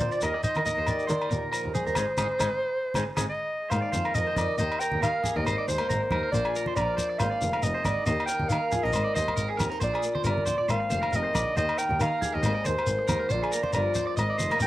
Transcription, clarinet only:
0, 0, Header, 1, 2, 480
1, 0, Start_track
1, 0, Tempo, 436364
1, 246, Time_signature, 4, 2, 24, 8
1, 16128, End_track
2, 0, Start_track
2, 0, Title_t, "Clarinet"
2, 0, Program_c, 0, 71
2, 0, Note_on_c, 0, 74, 72
2, 221, Note_off_c, 0, 74, 0
2, 254, Note_on_c, 0, 75, 79
2, 471, Note_off_c, 0, 75, 0
2, 477, Note_on_c, 0, 75, 76
2, 705, Note_off_c, 0, 75, 0
2, 717, Note_on_c, 0, 75, 83
2, 1169, Note_off_c, 0, 75, 0
2, 1205, Note_on_c, 0, 74, 76
2, 1603, Note_off_c, 0, 74, 0
2, 1910, Note_on_c, 0, 72, 106
2, 3556, Note_off_c, 0, 72, 0
2, 3618, Note_on_c, 0, 75, 86
2, 4068, Note_on_c, 0, 77, 94
2, 4084, Note_off_c, 0, 75, 0
2, 4560, Note_on_c, 0, 75, 85
2, 4576, Note_off_c, 0, 77, 0
2, 5026, Note_off_c, 0, 75, 0
2, 5033, Note_on_c, 0, 75, 93
2, 5272, Note_on_c, 0, 79, 98
2, 5289, Note_off_c, 0, 75, 0
2, 5515, Note_off_c, 0, 79, 0
2, 5522, Note_on_c, 0, 77, 100
2, 5898, Note_on_c, 0, 75, 90
2, 5914, Note_off_c, 0, 77, 0
2, 6238, Note_off_c, 0, 75, 0
2, 6244, Note_on_c, 0, 72, 97
2, 6919, Note_off_c, 0, 72, 0
2, 6948, Note_on_c, 0, 74, 95
2, 7401, Note_off_c, 0, 74, 0
2, 7428, Note_on_c, 0, 74, 95
2, 7903, Note_on_c, 0, 77, 95
2, 7920, Note_off_c, 0, 74, 0
2, 8391, Note_on_c, 0, 75, 90
2, 8407, Note_off_c, 0, 77, 0
2, 8855, Note_off_c, 0, 75, 0
2, 8862, Note_on_c, 0, 75, 93
2, 9076, Note_off_c, 0, 75, 0
2, 9083, Note_on_c, 0, 79, 93
2, 9335, Note_on_c, 0, 77, 92
2, 9351, Note_off_c, 0, 79, 0
2, 9712, Note_on_c, 0, 75, 86
2, 9728, Note_off_c, 0, 77, 0
2, 10065, Note_off_c, 0, 75, 0
2, 10071, Note_on_c, 0, 75, 82
2, 10471, Note_off_c, 0, 75, 0
2, 10813, Note_on_c, 0, 74, 89
2, 11253, Note_off_c, 0, 74, 0
2, 11311, Note_on_c, 0, 74, 87
2, 11774, Note_on_c, 0, 77, 96
2, 11791, Note_off_c, 0, 74, 0
2, 12270, Note_on_c, 0, 75, 90
2, 12287, Note_off_c, 0, 77, 0
2, 12724, Note_off_c, 0, 75, 0
2, 12731, Note_on_c, 0, 75, 99
2, 12958, Note_on_c, 0, 79, 93
2, 12975, Note_off_c, 0, 75, 0
2, 13199, Note_off_c, 0, 79, 0
2, 13214, Note_on_c, 0, 77, 97
2, 13574, Note_on_c, 0, 75, 93
2, 13591, Note_off_c, 0, 77, 0
2, 13927, Note_on_c, 0, 72, 97
2, 13943, Note_off_c, 0, 75, 0
2, 14647, Note_on_c, 0, 74, 97
2, 14663, Note_off_c, 0, 72, 0
2, 15119, Note_off_c, 0, 74, 0
2, 15126, Note_on_c, 0, 74, 90
2, 15571, Note_off_c, 0, 74, 0
2, 15604, Note_on_c, 0, 75, 89
2, 16051, Note_off_c, 0, 75, 0
2, 16083, Note_on_c, 0, 79, 96
2, 16128, Note_off_c, 0, 79, 0
2, 16128, End_track
0, 0, End_of_file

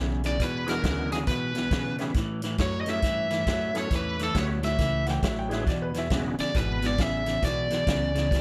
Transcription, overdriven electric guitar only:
0, 0, Header, 1, 2, 480
1, 0, Start_track
1, 0, Tempo, 439239
1, 439, Time_signature, 4, 2, 24, 8
1, 9189, End_track
2, 0, Start_track
2, 0, Title_t, "Overdriven electric guitar"
2, 0, Program_c, 0, 29
2, 286, Note_on_c, 0, 74, 94
2, 456, Note_off_c, 0, 74, 0
2, 458, Note_on_c, 0, 71, 92
2, 752, Note_off_c, 0, 71, 0
2, 757, Note_on_c, 0, 70, 85
2, 1223, Note_off_c, 0, 70, 0
2, 1227, Note_on_c, 0, 68, 66
2, 1282, Note_off_c, 0, 68, 0
2, 1392, Note_on_c, 0, 71, 79
2, 2132, Note_off_c, 0, 71, 0
2, 2854, Note_on_c, 0, 73, 84
2, 3056, Note_off_c, 0, 73, 0
2, 3070, Note_on_c, 0, 75, 75
2, 3152, Note_off_c, 0, 75, 0
2, 3173, Note_on_c, 0, 76, 90
2, 4124, Note_off_c, 0, 76, 0
2, 4128, Note_on_c, 0, 73, 85
2, 4294, Note_off_c, 0, 73, 0
2, 4320, Note_on_c, 0, 71, 85
2, 4580, Note_off_c, 0, 71, 0
2, 4624, Note_on_c, 0, 69, 75
2, 4781, Note_off_c, 0, 69, 0
2, 4785, Note_on_c, 0, 73, 79
2, 4863, Note_off_c, 0, 73, 0
2, 5076, Note_on_c, 0, 76, 79
2, 5513, Note_off_c, 0, 76, 0
2, 6999, Note_on_c, 0, 74, 77
2, 7170, Note_on_c, 0, 71, 84
2, 7171, Note_off_c, 0, 74, 0
2, 7492, Note_off_c, 0, 71, 0
2, 7500, Note_on_c, 0, 74, 91
2, 7663, Note_off_c, 0, 74, 0
2, 7663, Note_on_c, 0, 76, 102
2, 8136, Note_off_c, 0, 76, 0
2, 8140, Note_on_c, 0, 74, 85
2, 9189, Note_off_c, 0, 74, 0
2, 9189, End_track
0, 0, End_of_file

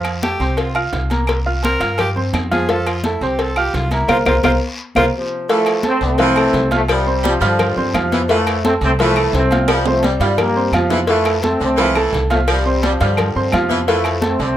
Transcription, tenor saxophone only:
0, 0, Header, 1, 2, 480
1, 0, Start_track
1, 0, Key_signature, -1, "major"
1, 0, Tempo, 349854
1, 1764, Time_signature, 4, 2, 24, 8
1, 19985, End_track
2, 0, Start_track
2, 0, Title_t, "Tenor saxophone"
2, 0, Program_c, 0, 66
2, 315, Note_on_c, 0, 67, 109
2, 798, Note_on_c, 0, 65, 92
2, 818, Note_off_c, 0, 67, 0
2, 1040, Note_off_c, 0, 65, 0
2, 2263, Note_on_c, 0, 70, 117
2, 2702, Note_off_c, 0, 70, 0
2, 2742, Note_on_c, 0, 67, 97
2, 2882, Note_off_c, 0, 67, 0
2, 3467, Note_on_c, 0, 68, 98
2, 3702, Note_on_c, 0, 69, 105
2, 3723, Note_off_c, 0, 68, 0
2, 3934, Note_on_c, 0, 65, 104
2, 3955, Note_off_c, 0, 69, 0
2, 4173, Note_on_c, 0, 64, 92
2, 4194, Note_off_c, 0, 65, 0
2, 4412, Note_off_c, 0, 64, 0
2, 4435, Note_on_c, 0, 67, 99
2, 4677, Note_on_c, 0, 69, 111
2, 4697, Note_off_c, 0, 67, 0
2, 4904, Note_off_c, 0, 69, 0
2, 4918, Note_on_c, 0, 67, 101
2, 5152, Note_on_c, 0, 65, 102
2, 5172, Note_off_c, 0, 67, 0
2, 5369, Note_off_c, 0, 65, 0
2, 5377, Note_on_c, 0, 64, 100
2, 5599, Note_off_c, 0, 64, 0
2, 5623, Note_on_c, 0, 65, 102
2, 5735, Note_off_c, 0, 65, 0
2, 5868, Note_on_c, 0, 65, 95
2, 5979, Note_off_c, 0, 65, 0
2, 6084, Note_on_c, 0, 65, 101
2, 6203, Note_off_c, 0, 65, 0
2, 6822, Note_on_c, 0, 65, 108
2, 6935, Note_off_c, 0, 65, 0
2, 19985, End_track
0, 0, End_of_file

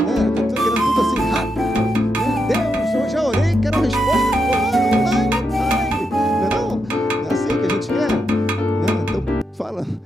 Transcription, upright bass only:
0, 0, Header, 1, 2, 480
1, 0, Start_track
1, 0, Key_signature, -1, "minor"
1, 0, Tempo, 396301
1, 686, Time_signature, 4, 2, 24, 8
1, 11403, End_track
2, 0, Start_track
2, 0, Title_t, "Upright bass"
2, 0, Program_c, 0, 32
2, 0, Note_on_c, 0, 40, 79
2, 154, Note_off_c, 0, 40, 0
2, 202, Note_on_c, 0, 38, 94
2, 1332, Note_off_c, 0, 38, 0
2, 1404, Note_on_c, 0, 33, 78
2, 2077, Note_off_c, 0, 33, 0
2, 2129, Note_on_c, 0, 33, 98
2, 3256, Note_off_c, 0, 33, 0
2, 3323, Note_on_c, 0, 38, 83
2, 3996, Note_off_c, 0, 38, 0
2, 4042, Note_on_c, 0, 31, 105
2, 5171, Note_off_c, 0, 31, 0
2, 5238, Note_on_c, 0, 38, 87
2, 5914, Note_off_c, 0, 38, 0
2, 5956, Note_on_c, 0, 36, 98
2, 7088, Note_off_c, 0, 36, 0
2, 7156, Note_on_c, 0, 41, 91
2, 7832, Note_off_c, 0, 41, 0
2, 7879, Note_on_c, 0, 34, 91
2, 9008, Note_off_c, 0, 34, 0
2, 9080, Note_on_c, 0, 46, 86
2, 9752, Note_off_c, 0, 46, 0
2, 9798, Note_on_c, 0, 43, 95
2, 10926, Note_off_c, 0, 43, 0
2, 10999, Note_on_c, 0, 36, 89
2, 11403, Note_off_c, 0, 36, 0
2, 11403, End_track
0, 0, End_of_file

